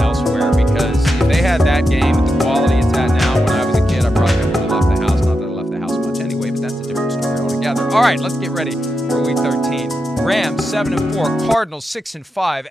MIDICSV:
0, 0, Header, 1, 6, 480
1, 0, Start_track
1, 0, Tempo, 535714
1, 1433, Time_signature, 4, 2, 24, 8
1, 10343, End_track
2, 0, Start_track
2, 0, Title_t, "Synth pluck"
2, 0, Program_c, 0, 84
2, 229, Note_on_c, 0, 64, 78
2, 232, Note_on_c, 0, 71, 74
2, 234, Note_on_c, 0, 73, 85
2, 367, Note_off_c, 0, 64, 0
2, 368, Note_off_c, 0, 71, 0
2, 369, Note_off_c, 0, 73, 0
2, 1081, Note_on_c, 0, 64, 81
2, 1084, Note_on_c, 0, 71, 74
2, 1086, Note_on_c, 0, 73, 90
2, 1196, Note_off_c, 0, 64, 0
2, 1197, Note_off_c, 0, 71, 0
2, 1198, Note_off_c, 0, 73, 0
2, 1431, Note_on_c, 0, 66, 94
2, 1433, Note_on_c, 0, 73, 85
2, 1435, Note_on_c, 0, 75, 98
2, 1877, Note_off_c, 0, 66, 0
2, 1878, Note_off_c, 0, 73, 0
2, 1879, Note_off_c, 0, 75, 0
2, 2150, Note_on_c, 0, 66, 78
2, 2153, Note_on_c, 0, 73, 73
2, 2155, Note_on_c, 0, 75, 88
2, 2287, Note_off_c, 0, 66, 0
2, 2289, Note_off_c, 0, 73, 0
2, 2290, Note_off_c, 0, 75, 0
2, 3003, Note_on_c, 0, 66, 82
2, 3006, Note_on_c, 0, 73, 75
2, 3009, Note_on_c, 0, 75, 89
2, 3116, Note_off_c, 0, 66, 0
2, 3118, Note_off_c, 0, 73, 0
2, 3120, Note_off_c, 0, 75, 0
2, 3350, Note_on_c, 0, 66, 90
2, 3353, Note_on_c, 0, 69, 85
2, 3356, Note_on_c, 0, 76, 103
2, 3797, Note_off_c, 0, 66, 0
2, 3798, Note_off_c, 0, 69, 0
2, 3799, Note_off_c, 0, 76, 0
2, 4071, Note_on_c, 0, 66, 75
2, 4074, Note_on_c, 0, 69, 71
2, 4077, Note_on_c, 0, 76, 86
2, 4208, Note_off_c, 0, 66, 0
2, 4209, Note_off_c, 0, 69, 0
2, 4210, Note_off_c, 0, 76, 0
2, 10343, End_track
3, 0, Start_track
3, 0, Title_t, "Tine electric piano"
3, 0, Program_c, 1, 4
3, 0, Control_c, 1, 64, 127
3, 0, Note_on_c, 1, 59, 90
3, 0, Note_on_c, 1, 61, 81
3, 0, Note_on_c, 1, 64, 85
3, 0, Note_on_c, 1, 68, 82
3, 0, Note_on_c, 1, 73, 96
3, 256, Note_off_c, 1, 59, 0
3, 259, Note_off_c, 1, 61, 0
3, 262, Note_off_c, 1, 64, 0
3, 264, Note_off_c, 1, 68, 0
3, 268, Note_off_c, 1, 73, 0
3, 359, Note_on_c, 1, 59, 90
3, 364, Note_on_c, 1, 61, 82
3, 370, Note_on_c, 1, 64, 81
3, 376, Note_on_c, 1, 68, 84
3, 382, Note_on_c, 1, 70, 96
3, 1125, Note_off_c, 1, 59, 0
3, 1128, Note_off_c, 1, 61, 0
3, 1130, Note_off_c, 1, 64, 0
3, 1133, Note_off_c, 1, 68, 0
3, 1136, Note_off_c, 1, 70, 0
3, 1428, Note_on_c, 1, 58, 82
3, 1434, Note_on_c, 1, 61, 77
3, 1438, Note_on_c, 1, 63, 76
3, 1444, Control_c, 1, 64, 0
3, 1444, Note_on_c, 1, 66, 76
3, 1451, Note_on_c, 1, 73, 94
3, 1622, Control_c, 1, 64, 127
3, 1723, Note_off_c, 1, 58, 0
3, 1726, Note_off_c, 1, 61, 0
3, 1728, Note_off_c, 1, 63, 0
3, 1731, Note_off_c, 1, 66, 0
3, 1734, Note_off_c, 1, 73, 0
3, 1799, Note_on_c, 1, 58, 88
3, 1805, Note_on_c, 1, 61, 84
3, 1811, Note_on_c, 1, 63, 81
3, 1817, Note_on_c, 1, 66, 81
3, 1823, Note_on_c, 1, 72, 99
3, 2176, Note_off_c, 1, 58, 0
3, 2179, Note_off_c, 1, 61, 0
3, 2182, Note_off_c, 1, 63, 0
3, 2185, Note_off_c, 1, 66, 0
3, 2188, Note_off_c, 1, 72, 0
3, 2280, Note_on_c, 1, 58, 88
3, 2286, Note_on_c, 1, 61, 81
3, 2290, Note_on_c, 1, 63, 80
3, 2297, Note_on_c, 1, 66, 82
3, 2303, Note_on_c, 1, 72, 81
3, 2345, Note_off_c, 1, 72, 0
3, 2360, Note_on_c, 1, 73, 96
3, 2430, Note_off_c, 1, 73, 0
3, 2641, Note_on_c, 1, 80, 66
3, 2646, Note_on_c, 1, 75, 56
3, 2762, Note_off_c, 1, 80, 0
3, 2765, Note_off_c, 1, 75, 0
3, 2774, Note_on_c, 1, 78, 77
3, 2780, Note_on_c, 1, 73, 69
3, 2872, Note_off_c, 1, 78, 0
3, 2875, Note_off_c, 1, 73, 0
3, 2881, Note_on_c, 1, 77, 75
3, 2886, Note_on_c, 1, 72, 63
3, 3002, Note_off_c, 1, 77, 0
3, 3005, Note_off_c, 1, 72, 0
3, 3012, Note_on_c, 1, 75, 64
3, 3018, Note_on_c, 1, 70, 56
3, 3045, Note_off_c, 1, 58, 0
3, 3048, Note_off_c, 1, 61, 0
3, 3051, Note_off_c, 1, 63, 0
3, 3054, Note_off_c, 1, 66, 0
3, 3108, Note_on_c, 1, 56, 74
3, 3114, Note_on_c, 1, 61, 85
3, 3121, Note_on_c, 1, 64, 86
3, 3125, Control_c, 1, 64, 0
3, 3126, Note_on_c, 1, 66, 82
3, 3132, Note_on_c, 1, 73, 99
3, 3166, Note_on_c, 1, 57, 94
3, 3174, Note_off_c, 1, 56, 0
3, 3237, Note_off_c, 1, 75, 0
3, 3239, Note_off_c, 1, 70, 0
3, 3304, Control_c, 1, 64, 127
3, 3593, Note_off_c, 1, 61, 0
3, 3597, Note_off_c, 1, 64, 0
3, 3599, Note_off_c, 1, 66, 0
3, 3602, Note_off_c, 1, 73, 0
3, 3619, Note_off_c, 1, 57, 0
3, 3720, Note_on_c, 1, 57, 92
3, 3727, Note_on_c, 1, 61, 82
3, 3732, Note_on_c, 1, 64, 83
3, 3738, Note_on_c, 1, 66, 80
3, 3744, Note_on_c, 1, 71, 97
3, 4097, Note_off_c, 1, 57, 0
3, 4100, Note_off_c, 1, 61, 0
3, 4102, Note_off_c, 1, 64, 0
3, 4105, Note_off_c, 1, 66, 0
3, 4109, Note_off_c, 1, 71, 0
3, 4201, Note_on_c, 1, 57, 87
3, 4206, Note_on_c, 1, 61, 81
3, 4212, Note_on_c, 1, 64, 80
3, 4218, Note_on_c, 1, 66, 82
3, 4224, Note_on_c, 1, 71, 102
3, 4966, Note_off_c, 1, 57, 0
3, 4969, Note_off_c, 1, 61, 0
3, 4971, Note_off_c, 1, 64, 0
3, 4974, Note_off_c, 1, 66, 0
3, 4978, Note_off_c, 1, 71, 0
3, 5268, Note_on_c, 1, 58, 75
3, 5274, Note_on_c, 1, 61, 70
3, 5279, Note_on_c, 1, 65, 70
3, 5282, Control_c, 1, 64, 0
3, 5284, Note_on_c, 1, 68, 70
3, 5291, Note_on_c, 1, 73, 85
3, 5467, Control_c, 1, 64, 127
3, 6043, Note_off_c, 1, 58, 0
3, 6046, Note_off_c, 1, 61, 0
3, 6049, Note_off_c, 1, 65, 0
3, 6051, Note_off_c, 1, 68, 0
3, 6055, Note_off_c, 1, 73, 0
3, 6227, Note_on_c, 1, 58, 81
3, 6232, Note_on_c, 1, 61, 72
3, 6238, Note_on_c, 1, 65, 75
3, 6244, Note_on_c, 1, 68, 77
3, 6249, Note_on_c, 1, 75, 93
3, 6426, Note_off_c, 1, 58, 0
3, 6429, Note_off_c, 1, 61, 0
3, 6432, Note_off_c, 1, 65, 0
3, 6435, Note_off_c, 1, 68, 0
3, 6438, Note_off_c, 1, 75, 0
3, 6467, Note_on_c, 1, 58, 70
3, 6472, Note_on_c, 1, 61, 66
3, 6478, Note_on_c, 1, 65, 66
3, 6484, Note_on_c, 1, 68, 67
3, 6490, Note_on_c, 1, 73, 79
3, 6943, Note_off_c, 1, 61, 0
3, 6948, Note_on_c, 1, 59, 86
3, 6950, Note_off_c, 1, 58, 0
3, 6954, Note_on_c, 1, 61, 79
3, 6955, Note_off_c, 1, 65, 0
3, 6955, Note_off_c, 1, 68, 0
3, 6960, Note_on_c, 1, 64, 77
3, 6961, Note_off_c, 1, 73, 0
3, 6962, Control_c, 1, 64, 0
3, 6966, Note_on_c, 1, 68, 78
3, 6971, Note_on_c, 1, 73, 97
3, 7147, Control_c, 1, 64, 127
3, 7723, Note_off_c, 1, 59, 0
3, 7726, Note_off_c, 1, 61, 0
3, 7729, Note_off_c, 1, 64, 0
3, 7732, Note_off_c, 1, 68, 0
3, 7735, Note_off_c, 1, 73, 0
3, 8146, Note_on_c, 1, 59, 82
3, 8153, Note_on_c, 1, 61, 73
3, 8159, Note_on_c, 1, 64, 74
3, 8164, Note_on_c, 1, 68, 76
3, 8170, Note_on_c, 1, 71, 92
3, 8346, Note_off_c, 1, 59, 0
3, 8349, Note_off_c, 1, 61, 0
3, 8352, Note_off_c, 1, 64, 0
3, 8355, Note_off_c, 1, 68, 0
3, 8358, Note_off_c, 1, 71, 0
3, 8385, Note_on_c, 1, 59, 76
3, 8391, Note_on_c, 1, 61, 67
3, 8397, Note_on_c, 1, 64, 68
3, 8397, Note_on_c, 1, 76, 68
3, 8403, Note_on_c, 1, 68, 69
3, 8408, Note_on_c, 1, 71, 78
3, 8618, Note_off_c, 1, 76, 0
3, 8636, Note_on_c, 1, 80, 75
3, 8858, Note_off_c, 1, 80, 0
3, 8878, Note_on_c, 1, 83, 70
3, 8974, Note_off_c, 1, 59, 0
3, 8977, Note_off_c, 1, 61, 0
3, 8980, Note_off_c, 1, 64, 0
3, 8983, Note_off_c, 1, 68, 0
3, 8986, Note_off_c, 1, 71, 0
3, 9099, Note_off_c, 1, 83, 0
3, 9106, Note_on_c, 1, 58, 78
3, 9111, Note_on_c, 1, 61, 73
3, 9117, Note_on_c, 1, 63, 73
3, 9123, Note_on_c, 1, 66, 73
3, 9124, Control_c, 1, 64, 0
3, 9128, Note_on_c, 1, 73, 88
3, 9268, Control_c, 1, 64, 127
3, 9882, Note_off_c, 1, 58, 0
3, 9884, Note_off_c, 1, 61, 0
3, 9888, Note_off_c, 1, 63, 0
3, 9890, Note_off_c, 1, 66, 0
3, 9893, Note_off_c, 1, 73, 0
3, 10066, Note_on_c, 1, 58, 83
3, 10072, Note_on_c, 1, 61, 78
3, 10078, Note_on_c, 1, 63, 77
3, 10083, Note_on_c, 1, 66, 75
3, 10089, Note_on_c, 1, 73, 92
3, 10266, Note_off_c, 1, 58, 0
3, 10269, Note_off_c, 1, 61, 0
3, 10272, Note_off_c, 1, 63, 0
3, 10275, Note_off_c, 1, 66, 0
3, 10277, Note_off_c, 1, 73, 0
3, 10343, End_track
4, 0, Start_track
4, 0, Title_t, "Analog synth pad"
4, 0, Program_c, 2, 89
4, 0, Note_on_c, 2, 49, 84
4, 0, Note_on_c, 2, 59, 76
4, 0, Note_on_c, 2, 64, 88
4, 1397, Note_off_c, 2, 49, 0
4, 1411, Note_off_c, 2, 59, 0
4, 1411, Note_off_c, 2, 64, 0
4, 1433, Note_on_c, 2, 66, 92
4, 1434, Note_on_c, 2, 61, 76
4, 1435, Note_on_c, 2, 51, 77
4, 3096, Note_off_c, 2, 61, 0
4, 3096, Note_off_c, 2, 66, 0
4, 3097, Note_off_c, 2, 51, 0
4, 3112, Note_on_c, 2, 66, 92
4, 3113, Note_on_c, 2, 52, 78
4, 3113, Note_on_c, 2, 57, 72
4, 5251, Note_off_c, 2, 52, 0
4, 5251, Note_off_c, 2, 57, 0
4, 5251, Note_off_c, 2, 66, 0
4, 5270, Note_on_c, 2, 58, 74
4, 5271, Note_on_c, 2, 68, 85
4, 5272, Note_on_c, 2, 49, 76
4, 6934, Note_off_c, 2, 58, 0
4, 6935, Note_off_c, 2, 68, 0
4, 6950, Note_on_c, 2, 59, 67
4, 6950, Note_on_c, 2, 64, 86
4, 9076, Note_off_c, 2, 49, 0
4, 9089, Note_off_c, 2, 59, 0
4, 9089, Note_off_c, 2, 64, 0
4, 9112, Note_on_c, 2, 51, 76
4, 9112, Note_on_c, 2, 61, 71
4, 9112, Note_on_c, 2, 66, 87
4, 10343, Note_off_c, 2, 51, 0
4, 10343, Note_off_c, 2, 61, 0
4, 10343, Note_off_c, 2, 66, 0
4, 10343, End_track
5, 0, Start_track
5, 0, Title_t, "Log drum bass"
5, 0, Program_c, 3, 39
5, 0, Note_on_c, 3, 37, 101
5, 185, Note_off_c, 3, 37, 0
5, 471, Note_on_c, 3, 35, 95
5, 604, Note_on_c, 3, 32, 92
5, 618, Note_off_c, 3, 35, 0
5, 812, Note_off_c, 3, 32, 0
5, 845, Note_on_c, 3, 35, 96
5, 938, Note_off_c, 3, 35, 0
5, 1085, Note_on_c, 3, 37, 86
5, 1178, Note_off_c, 3, 37, 0
5, 1192, Note_on_c, 3, 35, 95
5, 1399, Note_off_c, 3, 35, 0
5, 1432, Note_on_c, 3, 39, 115
5, 1753, Note_off_c, 3, 39, 0
5, 1805, Note_on_c, 3, 39, 100
5, 2105, Note_off_c, 3, 39, 0
5, 2392, Note_on_c, 3, 37, 86
5, 2524, Note_on_c, 3, 39, 96
5, 2538, Note_off_c, 3, 37, 0
5, 2731, Note_off_c, 3, 39, 0
5, 2765, Note_on_c, 3, 39, 89
5, 2858, Note_off_c, 3, 39, 0
5, 3352, Note_on_c, 3, 42, 108
5, 3673, Note_off_c, 3, 42, 0
5, 3724, Note_on_c, 3, 42, 108
5, 4025, Note_off_c, 3, 42, 0
5, 4312, Note_on_c, 3, 40, 90
5, 4426, Note_off_c, 3, 40, 0
5, 4551, Note_on_c, 3, 37, 103
5, 4665, Note_off_c, 3, 37, 0
5, 4684, Note_on_c, 3, 39, 93
5, 4777, Note_off_c, 3, 39, 0
5, 10343, End_track
6, 0, Start_track
6, 0, Title_t, "Drums"
6, 121, Note_on_c, 9, 82, 52
6, 128, Note_on_c, 9, 63, 75
6, 211, Note_off_c, 9, 82, 0
6, 217, Note_off_c, 9, 63, 0
6, 232, Note_on_c, 9, 82, 80
6, 235, Note_on_c, 9, 64, 75
6, 322, Note_off_c, 9, 82, 0
6, 325, Note_off_c, 9, 64, 0
6, 365, Note_on_c, 9, 82, 54
6, 454, Note_off_c, 9, 82, 0
6, 472, Note_on_c, 9, 36, 123
6, 473, Note_on_c, 9, 82, 73
6, 561, Note_off_c, 9, 36, 0
6, 563, Note_off_c, 9, 82, 0
6, 604, Note_on_c, 9, 82, 56
6, 607, Note_on_c, 9, 45, 71
6, 693, Note_off_c, 9, 82, 0
6, 696, Note_off_c, 9, 45, 0
6, 711, Note_on_c, 9, 37, 91
6, 711, Note_on_c, 9, 82, 105
6, 712, Note_on_c, 9, 63, 80
6, 801, Note_off_c, 9, 37, 0
6, 801, Note_off_c, 9, 82, 0
6, 802, Note_off_c, 9, 63, 0
6, 841, Note_on_c, 9, 82, 62
6, 930, Note_off_c, 9, 82, 0
6, 952, Note_on_c, 9, 63, 78
6, 953, Note_on_c, 9, 39, 102
6, 954, Note_on_c, 9, 36, 107
6, 954, Note_on_c, 9, 82, 80
6, 1042, Note_off_c, 9, 39, 0
6, 1042, Note_off_c, 9, 63, 0
6, 1043, Note_off_c, 9, 36, 0
6, 1043, Note_off_c, 9, 82, 0
6, 1081, Note_on_c, 9, 37, 112
6, 1083, Note_on_c, 9, 45, 102
6, 1083, Note_on_c, 9, 82, 49
6, 1171, Note_off_c, 9, 37, 0
6, 1172, Note_off_c, 9, 45, 0
6, 1173, Note_off_c, 9, 82, 0
6, 1190, Note_on_c, 9, 38, 66
6, 1193, Note_on_c, 9, 46, 76
6, 1193, Note_on_c, 9, 82, 92
6, 1195, Note_on_c, 9, 63, 77
6, 1195, Note_on_c, 9, 64, 79
6, 1280, Note_off_c, 9, 38, 0
6, 1283, Note_off_c, 9, 46, 0
6, 1283, Note_off_c, 9, 82, 0
6, 1284, Note_off_c, 9, 63, 0
6, 1284, Note_off_c, 9, 64, 0
6, 1322, Note_on_c, 9, 82, 56
6, 1412, Note_off_c, 9, 82, 0
6, 1432, Note_on_c, 9, 64, 71
6, 1432, Note_on_c, 9, 82, 70
6, 1433, Note_on_c, 9, 36, 116
6, 1521, Note_off_c, 9, 64, 0
6, 1522, Note_off_c, 9, 36, 0
6, 1522, Note_off_c, 9, 82, 0
6, 1564, Note_on_c, 9, 82, 49
6, 1653, Note_off_c, 9, 82, 0
6, 1670, Note_on_c, 9, 36, 100
6, 1670, Note_on_c, 9, 82, 92
6, 1672, Note_on_c, 9, 63, 51
6, 1759, Note_off_c, 9, 82, 0
6, 1760, Note_off_c, 9, 36, 0
6, 1761, Note_off_c, 9, 63, 0
6, 1804, Note_on_c, 9, 63, 73
6, 1805, Note_on_c, 9, 82, 53
6, 1807, Note_on_c, 9, 37, 95
6, 1894, Note_off_c, 9, 63, 0
6, 1894, Note_off_c, 9, 82, 0
6, 1896, Note_off_c, 9, 37, 0
6, 1911, Note_on_c, 9, 82, 70
6, 1915, Note_on_c, 9, 36, 93
6, 2001, Note_off_c, 9, 82, 0
6, 2004, Note_off_c, 9, 36, 0
6, 2042, Note_on_c, 9, 82, 52
6, 2046, Note_on_c, 9, 63, 73
6, 2132, Note_off_c, 9, 82, 0
6, 2135, Note_off_c, 9, 63, 0
6, 2153, Note_on_c, 9, 37, 108
6, 2153, Note_on_c, 9, 82, 85
6, 2154, Note_on_c, 9, 64, 71
6, 2242, Note_off_c, 9, 37, 0
6, 2243, Note_off_c, 9, 64, 0
6, 2243, Note_off_c, 9, 82, 0
6, 2286, Note_on_c, 9, 82, 58
6, 2376, Note_off_c, 9, 82, 0
6, 2392, Note_on_c, 9, 36, 124
6, 2394, Note_on_c, 9, 82, 70
6, 2482, Note_off_c, 9, 36, 0
6, 2484, Note_off_c, 9, 82, 0
6, 2524, Note_on_c, 9, 82, 57
6, 2527, Note_on_c, 9, 45, 69
6, 2613, Note_off_c, 9, 82, 0
6, 2616, Note_off_c, 9, 45, 0
6, 2632, Note_on_c, 9, 37, 92
6, 2632, Note_on_c, 9, 63, 78
6, 2632, Note_on_c, 9, 82, 106
6, 2721, Note_off_c, 9, 37, 0
6, 2721, Note_off_c, 9, 63, 0
6, 2722, Note_off_c, 9, 82, 0
6, 2761, Note_on_c, 9, 82, 62
6, 2851, Note_off_c, 9, 82, 0
6, 2870, Note_on_c, 9, 63, 78
6, 2873, Note_on_c, 9, 39, 99
6, 2874, Note_on_c, 9, 36, 101
6, 2874, Note_on_c, 9, 82, 79
6, 2960, Note_off_c, 9, 63, 0
6, 2963, Note_off_c, 9, 39, 0
6, 2964, Note_off_c, 9, 36, 0
6, 2964, Note_off_c, 9, 82, 0
6, 3004, Note_on_c, 9, 45, 101
6, 3004, Note_on_c, 9, 82, 50
6, 3093, Note_off_c, 9, 45, 0
6, 3094, Note_off_c, 9, 82, 0
6, 3111, Note_on_c, 9, 37, 95
6, 3113, Note_on_c, 9, 63, 74
6, 3113, Note_on_c, 9, 64, 76
6, 3114, Note_on_c, 9, 46, 75
6, 3114, Note_on_c, 9, 82, 95
6, 3201, Note_off_c, 9, 37, 0
6, 3202, Note_off_c, 9, 63, 0
6, 3202, Note_off_c, 9, 64, 0
6, 3204, Note_off_c, 9, 46, 0
6, 3204, Note_off_c, 9, 82, 0
6, 3243, Note_on_c, 9, 82, 58
6, 3333, Note_off_c, 9, 82, 0
6, 3349, Note_on_c, 9, 64, 74
6, 3352, Note_on_c, 9, 36, 111
6, 3352, Note_on_c, 9, 82, 71
6, 3438, Note_off_c, 9, 64, 0
6, 3442, Note_off_c, 9, 36, 0
6, 3442, Note_off_c, 9, 82, 0
6, 3484, Note_on_c, 9, 82, 50
6, 3486, Note_on_c, 9, 38, 75
6, 3573, Note_off_c, 9, 82, 0
6, 3575, Note_off_c, 9, 38, 0
6, 3590, Note_on_c, 9, 36, 102
6, 3590, Note_on_c, 9, 63, 52
6, 3590, Note_on_c, 9, 82, 93
6, 3679, Note_off_c, 9, 36, 0
6, 3679, Note_off_c, 9, 63, 0
6, 3680, Note_off_c, 9, 82, 0
6, 3722, Note_on_c, 9, 63, 71
6, 3726, Note_on_c, 9, 82, 54
6, 3728, Note_on_c, 9, 37, 95
6, 3811, Note_off_c, 9, 63, 0
6, 3816, Note_off_c, 9, 82, 0
6, 3818, Note_off_c, 9, 37, 0
6, 3832, Note_on_c, 9, 39, 87
6, 3832, Note_on_c, 9, 82, 68
6, 3835, Note_on_c, 9, 36, 84
6, 3921, Note_off_c, 9, 39, 0
6, 3922, Note_off_c, 9, 82, 0
6, 3924, Note_off_c, 9, 36, 0
6, 3963, Note_on_c, 9, 82, 53
6, 3966, Note_on_c, 9, 63, 74
6, 4053, Note_off_c, 9, 82, 0
6, 4056, Note_off_c, 9, 63, 0
6, 4071, Note_on_c, 9, 37, 103
6, 4072, Note_on_c, 9, 82, 84
6, 4073, Note_on_c, 9, 64, 78
6, 4161, Note_off_c, 9, 37, 0
6, 4162, Note_off_c, 9, 82, 0
6, 4163, Note_off_c, 9, 64, 0
6, 4205, Note_on_c, 9, 82, 55
6, 4295, Note_off_c, 9, 82, 0
6, 4312, Note_on_c, 9, 36, 123
6, 4314, Note_on_c, 9, 82, 72
6, 4401, Note_off_c, 9, 36, 0
6, 4404, Note_off_c, 9, 82, 0
6, 4443, Note_on_c, 9, 82, 55
6, 4533, Note_off_c, 9, 82, 0
6, 4552, Note_on_c, 9, 37, 94
6, 4552, Note_on_c, 9, 63, 76
6, 4552, Note_on_c, 9, 82, 106
6, 4641, Note_off_c, 9, 63, 0
6, 4642, Note_off_c, 9, 37, 0
6, 4642, Note_off_c, 9, 82, 0
6, 4680, Note_on_c, 9, 82, 63
6, 4769, Note_off_c, 9, 82, 0
6, 5272, Note_on_c, 9, 82, 70
6, 5361, Note_off_c, 9, 82, 0
6, 5402, Note_on_c, 9, 82, 49
6, 5491, Note_off_c, 9, 82, 0
6, 5508, Note_on_c, 9, 82, 84
6, 5597, Note_off_c, 9, 82, 0
6, 5644, Note_on_c, 9, 82, 47
6, 5733, Note_off_c, 9, 82, 0
6, 5750, Note_on_c, 9, 82, 61
6, 5840, Note_off_c, 9, 82, 0
6, 5880, Note_on_c, 9, 82, 48
6, 5970, Note_off_c, 9, 82, 0
6, 5992, Note_on_c, 9, 82, 74
6, 6081, Note_off_c, 9, 82, 0
6, 6124, Note_on_c, 9, 82, 53
6, 6213, Note_off_c, 9, 82, 0
6, 6233, Note_on_c, 9, 82, 67
6, 6323, Note_off_c, 9, 82, 0
6, 6363, Note_on_c, 9, 82, 53
6, 6453, Note_off_c, 9, 82, 0
6, 6471, Note_on_c, 9, 82, 95
6, 6561, Note_off_c, 9, 82, 0
6, 6600, Note_on_c, 9, 82, 58
6, 6689, Note_off_c, 9, 82, 0
6, 6712, Note_on_c, 9, 82, 73
6, 6802, Note_off_c, 9, 82, 0
6, 6843, Note_on_c, 9, 82, 47
6, 6932, Note_off_c, 9, 82, 0
6, 6952, Note_on_c, 9, 82, 84
6, 7042, Note_off_c, 9, 82, 0
6, 7082, Note_on_c, 9, 82, 54
6, 7171, Note_off_c, 9, 82, 0
6, 7192, Note_on_c, 9, 82, 65
6, 7281, Note_off_c, 9, 82, 0
6, 7322, Note_on_c, 9, 82, 47
6, 7411, Note_off_c, 9, 82, 0
6, 7429, Note_on_c, 9, 82, 88
6, 7519, Note_off_c, 9, 82, 0
6, 7565, Note_on_c, 9, 82, 46
6, 7655, Note_off_c, 9, 82, 0
6, 7672, Note_on_c, 9, 82, 66
6, 7762, Note_off_c, 9, 82, 0
6, 7802, Note_on_c, 9, 82, 49
6, 7892, Note_off_c, 9, 82, 0
6, 7912, Note_on_c, 9, 82, 77
6, 8002, Note_off_c, 9, 82, 0
6, 8045, Note_on_c, 9, 82, 50
6, 8134, Note_off_c, 9, 82, 0
6, 8153, Note_on_c, 9, 82, 66
6, 8243, Note_off_c, 9, 82, 0
6, 8283, Note_on_c, 9, 82, 53
6, 8372, Note_off_c, 9, 82, 0
6, 8391, Note_on_c, 9, 82, 96
6, 8481, Note_off_c, 9, 82, 0
6, 8520, Note_on_c, 9, 82, 57
6, 8609, Note_off_c, 9, 82, 0
6, 8632, Note_on_c, 9, 82, 76
6, 8722, Note_off_c, 9, 82, 0
6, 8762, Note_on_c, 9, 82, 45
6, 8852, Note_off_c, 9, 82, 0
6, 8872, Note_on_c, 9, 82, 82
6, 8962, Note_off_c, 9, 82, 0
6, 9002, Note_on_c, 9, 82, 54
6, 9091, Note_off_c, 9, 82, 0
6, 9109, Note_on_c, 9, 64, 67
6, 9111, Note_on_c, 9, 82, 65
6, 9199, Note_off_c, 9, 64, 0
6, 9201, Note_off_c, 9, 82, 0
6, 9243, Note_on_c, 9, 82, 49
6, 9332, Note_off_c, 9, 82, 0
6, 9349, Note_on_c, 9, 82, 87
6, 9439, Note_off_c, 9, 82, 0
6, 9484, Note_on_c, 9, 63, 67
6, 9485, Note_on_c, 9, 82, 49
6, 9487, Note_on_c, 9, 37, 86
6, 9573, Note_off_c, 9, 63, 0
6, 9575, Note_off_c, 9, 82, 0
6, 9577, Note_off_c, 9, 37, 0
6, 9592, Note_on_c, 9, 82, 63
6, 9681, Note_off_c, 9, 82, 0
6, 9723, Note_on_c, 9, 82, 50
6, 9726, Note_on_c, 9, 63, 67
6, 9812, Note_off_c, 9, 82, 0
6, 9816, Note_off_c, 9, 63, 0
6, 9832, Note_on_c, 9, 37, 95
6, 9833, Note_on_c, 9, 82, 76
6, 9835, Note_on_c, 9, 64, 69
6, 9922, Note_off_c, 9, 37, 0
6, 9922, Note_off_c, 9, 82, 0
6, 9924, Note_off_c, 9, 64, 0
6, 9965, Note_on_c, 9, 82, 53
6, 10055, Note_off_c, 9, 82, 0
6, 10074, Note_on_c, 9, 82, 69
6, 10164, Note_off_c, 9, 82, 0
6, 10204, Note_on_c, 9, 82, 53
6, 10293, Note_off_c, 9, 82, 0
6, 10312, Note_on_c, 9, 37, 89
6, 10312, Note_on_c, 9, 63, 69
6, 10312, Note_on_c, 9, 82, 96
6, 10343, Note_off_c, 9, 37, 0
6, 10343, Note_off_c, 9, 63, 0
6, 10343, Note_off_c, 9, 82, 0
6, 10343, End_track
0, 0, End_of_file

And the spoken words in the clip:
elsewhere. Because if they had that game at the quality it's at now, when I was a kid, I probably never would have left the house. Not that I left the house much anyway, but that's a different story altogether. All right, let's get ready for Week 13. Rams seven and four, Cardinals six and five.